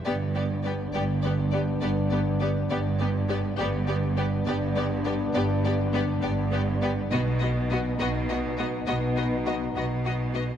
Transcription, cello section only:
0, 0, Header, 1, 2, 480
1, 0, Start_track
1, 0, Tempo, 587659
1, 42, Time_signature, 12, 3, 24, 8
1, 8634, End_track
2, 0, Start_track
2, 0, Title_t, "Cello section"
2, 0, Program_c, 0, 48
2, 38, Note_on_c, 0, 43, 69
2, 677, Note_off_c, 0, 43, 0
2, 761, Note_on_c, 0, 43, 73
2, 1399, Note_off_c, 0, 43, 0
2, 1485, Note_on_c, 0, 43, 69
2, 2122, Note_off_c, 0, 43, 0
2, 2209, Note_on_c, 0, 43, 77
2, 2844, Note_off_c, 0, 43, 0
2, 2927, Note_on_c, 0, 43, 84
2, 3563, Note_off_c, 0, 43, 0
2, 3647, Note_on_c, 0, 43, 85
2, 4283, Note_off_c, 0, 43, 0
2, 4366, Note_on_c, 0, 43, 88
2, 5002, Note_off_c, 0, 43, 0
2, 5086, Note_on_c, 0, 43, 92
2, 5722, Note_off_c, 0, 43, 0
2, 5807, Note_on_c, 0, 47, 82
2, 6443, Note_off_c, 0, 47, 0
2, 6524, Note_on_c, 0, 47, 80
2, 7161, Note_off_c, 0, 47, 0
2, 7246, Note_on_c, 0, 47, 72
2, 7881, Note_off_c, 0, 47, 0
2, 7965, Note_on_c, 0, 47, 67
2, 8600, Note_off_c, 0, 47, 0
2, 8634, End_track
0, 0, End_of_file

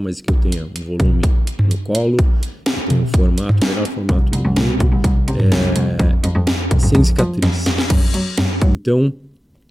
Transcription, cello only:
0, 0, Header, 1, 2, 480
1, 0, Start_track
1, 0, Tempo, 476190
1, 284, Time_signature, 4, 2, 24, 8
1, 8819, End_track
2, 0, Start_track
2, 0, Title_t, "Cello"
2, 0, Program_c, 0, 42
2, 4123, Note_on_c, 0, 36, 97
2, 4222, Note_off_c, 0, 36, 0
2, 4363, Note_on_c, 0, 36, 88
2, 4462, Note_off_c, 0, 36, 0
2, 4483, Note_on_c, 0, 36, 92
2, 4582, Note_off_c, 0, 36, 0
2, 4603, Note_on_c, 0, 36, 100
2, 4702, Note_off_c, 0, 36, 0
2, 4842, Note_on_c, 0, 36, 96
2, 4941, Note_off_c, 0, 36, 0
2, 4960, Note_on_c, 0, 36, 85
2, 5060, Note_off_c, 0, 36, 0
2, 5081, Note_on_c, 0, 36, 102
2, 5181, Note_off_c, 0, 36, 0
2, 5321, Note_on_c, 0, 48, 89
2, 5420, Note_off_c, 0, 48, 0
2, 5562, Note_on_c, 0, 36, 94
2, 5661, Note_off_c, 0, 36, 0
2, 5802, Note_on_c, 0, 36, 96
2, 5901, Note_off_c, 0, 36, 0
2, 6043, Note_on_c, 0, 41, 100
2, 6142, Note_off_c, 0, 41, 0
2, 6283, Note_on_c, 0, 41, 97
2, 6382, Note_off_c, 0, 41, 0
2, 6402, Note_on_c, 0, 41, 93
2, 6501, Note_off_c, 0, 41, 0
2, 6522, Note_on_c, 0, 41, 94
2, 6621, Note_off_c, 0, 41, 0
2, 6764, Note_on_c, 0, 41, 91
2, 6862, Note_off_c, 0, 41, 0
2, 6884, Note_on_c, 0, 41, 84
2, 6982, Note_off_c, 0, 41, 0
2, 7003, Note_on_c, 0, 41, 99
2, 7102, Note_off_c, 0, 41, 0
2, 7244, Note_on_c, 0, 53, 96
2, 7342, Note_off_c, 0, 53, 0
2, 7485, Note_on_c, 0, 41, 103
2, 7583, Note_off_c, 0, 41, 0
2, 7725, Note_on_c, 0, 41, 83
2, 7823, Note_off_c, 0, 41, 0
2, 7964, Note_on_c, 0, 42, 100
2, 8062, Note_off_c, 0, 42, 0
2, 8204, Note_on_c, 0, 54, 89
2, 8303, Note_off_c, 0, 54, 0
2, 8444, Note_on_c, 0, 42, 100
2, 8542, Note_off_c, 0, 42, 0
2, 8685, Note_on_c, 0, 54, 92
2, 8783, Note_off_c, 0, 54, 0
2, 8819, End_track
0, 0, End_of_file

